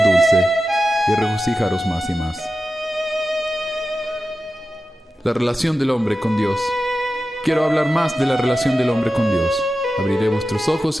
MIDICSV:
0, 0, Header, 1, 2, 480
1, 0, Start_track
1, 0, Key_signature, 4, "major"
1, 0, Tempo, 1038062
1, 565, Tempo, 1160542
1, 1045, Time_signature, 3, 2, 24, 8
1, 1045, Tempo, 1232033
1, 1525, Tempo, 1188119
1, 2485, Tempo, 995025
1, 3445, Tempo, 934579
1, 4918, End_track
2, 0, Start_track
2, 0, Title_t, "Violin"
2, 0, Program_c, 0, 40
2, 0, Note_on_c, 0, 76, 103
2, 321, Note_on_c, 0, 80, 83
2, 324, Note_off_c, 0, 76, 0
2, 562, Note_off_c, 0, 80, 0
2, 562, Note_on_c, 0, 78, 67
2, 1043, Note_off_c, 0, 78, 0
2, 1047, Note_on_c, 0, 75, 78
2, 1998, Note_off_c, 0, 75, 0
2, 2486, Note_on_c, 0, 71, 76
2, 3196, Note_off_c, 0, 71, 0
2, 3210, Note_on_c, 0, 76, 70
2, 3440, Note_on_c, 0, 75, 65
2, 3443, Note_off_c, 0, 76, 0
2, 3563, Note_off_c, 0, 75, 0
2, 3567, Note_on_c, 0, 78, 69
2, 3687, Note_off_c, 0, 78, 0
2, 3694, Note_on_c, 0, 76, 68
2, 3811, Note_off_c, 0, 76, 0
2, 3811, Note_on_c, 0, 75, 73
2, 3922, Note_on_c, 0, 73, 81
2, 3929, Note_off_c, 0, 75, 0
2, 4401, Note_on_c, 0, 71, 68
2, 4407, Note_off_c, 0, 73, 0
2, 4523, Note_on_c, 0, 69, 69
2, 4524, Note_off_c, 0, 71, 0
2, 4641, Note_off_c, 0, 69, 0
2, 4647, Note_on_c, 0, 71, 63
2, 4761, Note_on_c, 0, 68, 70
2, 4764, Note_off_c, 0, 71, 0
2, 4883, Note_off_c, 0, 68, 0
2, 4886, Note_on_c, 0, 69, 80
2, 4918, Note_off_c, 0, 69, 0
2, 4918, End_track
0, 0, End_of_file